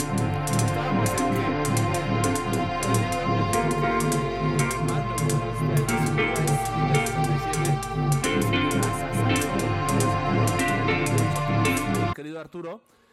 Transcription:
Already playing: wobble bass D1, string section D3 C4 F4
0.00 closed hi-hat
0.18 closed hi-hat
0.47 closed hi-hat
0.53 closed hi-hat
0.59 closed hi-hat
0.68 closed hi-hat
1.06 closed hi-hat
1.17 clean electric guitar C4 D4 F4 G4, closed hi-hat
1.36 closed hi-hat
1.47 clean electric guitar C4 D4 F4 A4
1.65 closed hi-hat
1.77 closed hi-hat
1.94 closed hi-hat
2.24 clean electric guitar C4 D4 F4 A4, closed hi-hat
2.35 closed hi-hat
2.53 closed hi-hat
2.83 closed hi-hat
2.94 closed hi-hat
3.12 closed hi-hat
3.53 wobble bass G1, string section A#2 A3, clean electric guitar A#3 F4 G4 A4, closed hi-hat
3.71 closed hi-hat
3.82 clean electric guitar A#3 F4 G4 A4
4.00 closed hi-hat
4.12 closed hi-hat
4.59 clean electric guitar A#3 F4 G4 A4, closed hi-hat
4.71 closed hi-hat
4.88 closed hi-hat
5.18 closed hi-hat
5.30 closed hi-hat
5.77 closed hi-hat
5.88 clean electric guitar A#3 F4 G4 A4, string section G4, closed hi-hat
6.06 closed hi-hat
6.18 clean electric guitar A#3 F4 G4 A4
6.36 closed hi-hat
6.47 closed hi-hat
6.65 closed hi-hat
6.94 clean electric guitar A#3 F4 G4 A4, closed hi-hat
7.06 closed hi-hat
7.24 closed hi-hat
7.53 closed hi-hat
7.65 closed hi-hat
7.83 closed hi-hat
8.12 closed hi-hat
8.23 wobble bass D1, string section D3 C4 F4, clean electric guitar C4 D4 F4 A4, closed hi-hat
8.42 closed hi-hat
8.53 clean electric guitar C4 D4 F4 A4
8.71 closed hi-hat
8.83 closed hi-hat
9.29 clean electric guitar C4 D4 F4 A4
9.36 closed hi-hat
9.42 closed hi-hat
9.59 closed hi-hat
9.89 closed hi-hat
10.00 closed hi-hat
10.47 closed hi-hat
10.59 clean electric guitar C4 D4 F4 G4, string section D4, closed hi-hat
10.68 closed hi-hat
10.88 clean electric guitar C4 D4 F4 A4
11.06 closed hi-hat
11.18 closed hi-hat
11.36 closed hi-hat
11.65 clean electric guitar C4 D4 F4 A4, closed hi-hat
11.77 closed hi-hat
11.95 closed hi-hat

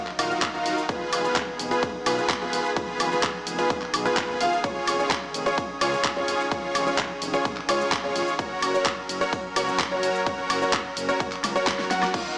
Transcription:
Already playing: analog synth pad D#3 F#3 D#4
0.07 clap
0.19 analog synth bass A#1, supersaw synth D#4 F4 F#4 A#4 F5, grand piano F5, open hi-hat, ride, cabasa, high woodblock
0.31 cabasa
0.42 analog synth bass D#1, kick, clap, ride, cabasa
0.54 analog synth bass D#1, supersaw synth D#4 F4 F#4 A#4 F5, grand piano F5
0.66 analog synth bass D#1, open hi-hat, ride, cabasa
0.78 cabasa
0.89 analog synth bass F1, analog synth pad B3 G#4, supersaw synth F4 G#4 B4, grand piano B4, kick, ride, cabasa
1.13 analog synth bass F1, open hi-hat, ride, cabasa, high woodblock
1.24 supersaw synth F4 G#4 B4, grand piano B4, cabasa
1.36 analog synth bass F1, kick, clap, ride, cabasa
1.59 analog synth bass F1, open hi-hat, ride, cabasa
1.71 supersaw synth F4 G#4 B4, grand piano B4, cabasa
1.83 analog synth bass F1, kick, ride, cabasa
2.06 analog synth bass B1, supersaw synth F4 G#4 B4, grand piano B4, open hi-hat, ride, cabasa, high woodblock
2.19 cabasa
2.30 analog synth bass F1, kick, clap, ride, cabasa
2.41 analog synth bass F1, supersaw synth F4 G#4 B4, grand piano B4
2.53 analog synth bass F1, open hi-hat, ride, cabasa
2.65 cabasa
2.76 analog synth bass F1, supersaw synth F4 G#4 B4, grand piano B4, kick, ride, cabasa
3.00 analog synth bass F1, open hi-hat, ride, cabasa, high woodblock
3.12 supersaw synth F4 G#4 B4, grand piano B4, cabasa
3.23 analog synth bass F1, kick, clap, ride, cabasa
3.47 analog synth bass F1, open hi-hat, ride, cabasa
3.59 supersaw synth F4 G#4 B4, grand piano B4, cabasa
3.70 analog synth bass F1, kick, ride, cabasa
3.82 clap
3.94 analog synth bass B1, open hi-hat, ride, cabasa, high woodblock
4.05 supersaw synth F4 G#4 B4, grand piano B4, cabasa
4.17 analog synth bass F1, kick, clap, ride, cabasa
4.29 analog synth bass F1
4.41 analog synth bass F1, supersaw synth F4 G#4 F5, grand piano F5, open hi-hat, ride, cabasa
4.53 cabasa
4.64 analog synth bass F1, analog synth pad C#4, supersaw synth F4 G#4 C#5, grand piano C#5, kick, ride, cabasa
4.87 analog synth bass F1, open hi-hat, ride, cabasa, high woodblock
4.99 supersaw synth F4 G#4 C#5, grand piano C#5, cabasa
5.11 analog synth bass F1, kick, clap, ride, cabasa
5.34 analog synth bass F1, open hi-hat, ride, cabasa
5.46 supersaw synth F4 G#4 C#5, grand piano C#5, cabasa
5.58 analog synth bass F1, kick, ride, cabasa
5.81 analog synth bass C#2, supersaw synth F4 G#4 C#5, grand piano C#5, open hi-hat, ride, cabasa, high woodblock
5.94 cabasa
6.05 analog synth bass F1, kick, clap, ride, cabasa
6.16 analog synth bass F1, supersaw synth F4 G#4 C#5, grand piano C#5
6.28 analog synth bass F1, open hi-hat, ride, cabasa
6.40 cabasa
6.52 analog synth bass F1, supersaw synth F4 G#4 C#5, grand piano C#5, kick, ride, cabasa
6.75 analog synth bass F1, open hi-hat, ride, cabasa, high woodblock
6.87 supersaw synth F4 G#4 C#5, grand piano C#5, cabasa
6.98 analog synth bass F1, kick, clap, ride, cabasa
7.22 analog synth bass F1, open hi-hat, ride, cabasa
7.34 supersaw synth F4 G#4 C#5, grand piano C#5, cabasa
7.45 analog synth bass F1, kick, ride, cabasa
7.57 clap
7.69 analog synth bass C#2, supersaw synth F4 G#4 C#5, grand piano C#5, open hi-hat, ride, cabasa, high woodblock
7.81 cabasa
7.92 analog synth bass F1, kick, clap, ride, cabasa
8.04 analog synth bass F1, supersaw synth F4 G#4 C#5, grand piano C#5
8.16 analog synth bass F1, open hi-hat, ride, cabasa
8.28 cabasa
8.39 analog synth bass F#1, analog synth pad F#3 C#4 A#4, supersaw synth F#4 A#4 C#5, grand piano C#5, kick, ride, cabasa
8.62 analog synth bass F#1, open hi-hat, ride, cabasa, high woodblock
8.74 supersaw synth F#4 A#4 C#5, grand piano C#5, cabasa
8.86 analog synth bass F#1, kick, clap, ride, cabasa
9.09 analog synth bass F#1, open hi-hat, ride, cabasa
9.21 supersaw synth F#4 A#4 C#5, grand piano C#5, cabasa
9.33 analog synth bass F#1, kick, ride, cabasa
9.56 analog synth bass C#2, supersaw synth F#4 A#4 C#5, grand piano C#5, open hi-hat, ride, cabasa, high woodblock
9.69 cabasa
9.80 analog synth bass F#1, kick, clap, ride, cabasa
9.91 analog synth bass F#1, supersaw synth F#4 A#4 C#5, grand piano C#5
10.03 analog synth bass F#1, open hi-hat, ride, cabasa
10.15 cabasa
10.26 analog synth bass F#1, supersaw synth F#4 A#4 C#5, grand piano C#5, kick, ride, cabasa
10.50 analog synth bass F#1, open hi-hat, ride, cabasa, high woodblock
10.62 supersaw synth F#4 A#4 C#5, grand piano C#5, cabasa
10.73 analog synth bass F#1, kick, clap, ride, cabasa
10.97 analog synth bass F#1, open hi-hat, ride, cabasa
11.09 supersaw synth F#4 A#4 C#5, grand piano C#5, cabasa
11.20 analog synth bass F#1, kick, ride, cabasa
11.32 clap, open hi-hat
11.44 analog synth bass C#2, snare, open hi-hat, ride, cabasa, high woodblock
11.55 supersaw synth F#4 A#4 C#5, grand piano C#5, cabasa
11.67 analog synth bass F#1, kick, snare, clap, ride, cabasa
11.79 analog synth bass F#1, snare
11.91 analog synth bass F#2, supersaw synth F#4 A#4 F#5, grand piano F#5, snare, open hi-hat, ride, cabasa
12.02 snare, cabasa, high woodblock
12.14 analog synth bass D#1, analog synth pad F#3 D#4 F5, supersaw synth D#4 F4 F#4 A#4 F5, grand piano F5, kick, crash, ride, cabasa
12.26 cabasa

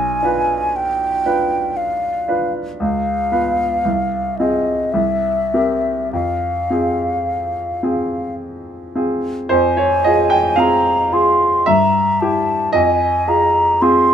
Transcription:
Already playing: grand piano B1, flute G#5
0.23 grand piano D4 F4 B4
0.76 flute G5
1.26 grand piano D4 F4 B4
1.77 flute F5
2.28 grand piano D4 F4 B4
2.80 grand piano C#2, flute F5
3.32 grand piano B3 F4 B4
3.85 grand piano C2
4.39 grand piano C4 F4 G#4, flute D#5
4.92 grand piano C2, flute E5
5.54 grand piano C4 G4 A#4
6.13 grand piano F2, flute F5
6.70 grand piano C4 F4 G#4
7.83 grand piano C4 F4 G#4
8.95 grand piano C4 F4 G#4
9.49 grand piano F2 C5, flute G#5
9.77 grand piano C#5
10.04 grand piano F4 G#4 D#5
10.30 grand piano G5
10.56 grand piano C4 F4 G#4 F5, flute A#5
11.12 grand piano F4 G#4, flute C6
11.66 grand piano G2 E5, flute A#5
12.20 grand piano E4 G4, flute A5
12.72 grand piano F2 D#5, flute G#5
13.28 grand piano F4 G#4, flute A#5
13.82 grand piano C4 F4 G#4, flute C6

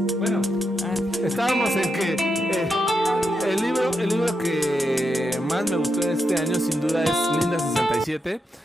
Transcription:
Already playing: ambient pad G3 F4 A#4
0.09 closed hi-hat
0.26 closed hi-hat
0.44 closed hi-hat
0.61 closed hi-hat
0.79 closed hi-hat
0.96 closed hi-hat
1.14 closed hi-hat
1.31 closed hi-hat
1.49 ambient pad F3 E4 G4 A4, clean electric guitar C4, closed hi-hat
1.66 closed hi-hat
1.83 closed hi-hat
2.01 closed hi-hat
2.18 clean electric guitar E4, closed hi-hat
2.36 closed hi-hat
2.53 closed hi-hat
2.70 clean electric guitar G4, closed hi-hat
2.88 clean electric guitar A4, closed hi-hat
3.05 closed hi-hat
3.23 closed hi-hat
3.40 closed hi-hat
3.58 closed hi-hat
3.75 closed hi-hat
3.93 closed hi-hat
4.10 ambient pad A#3 D4 A4 C5, closed hi-hat
4.28 closed hi-hat
4.45 closed hi-hat
4.62 closed hi-hat
4.80 closed hi-hat
4.97 closed hi-hat
5.15 closed hi-hat
5.32 closed hi-hat
5.50 closed hi-hat
5.67 closed hi-hat
5.85 closed hi-hat
5.94 closed hi-hat
6.02 closed hi-hat
6.19 closed hi-hat
6.29 closed hi-hat
6.37 closed hi-hat
6.46 closed hi-hat
6.54 closed hi-hat
6.72 closed hi-hat
6.89 closed hi-hat
7.06 ambient pad G3 A#3 F4, clean electric guitar F4, kick, closed hi-hat
7.16 closed hi-hat
7.24 closed hi-hat
7.33 closed hi-hat
7.41 kick, closed hi-hat
7.59 closed hi-hat
7.76 clean electric guitar A4, kick, closed hi-hat
7.94 closed hi-hat

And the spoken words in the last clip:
Bueno, Ah. estábamos en que eh, el libro, el libro que más me gustó en este año sin duda es Linda 67.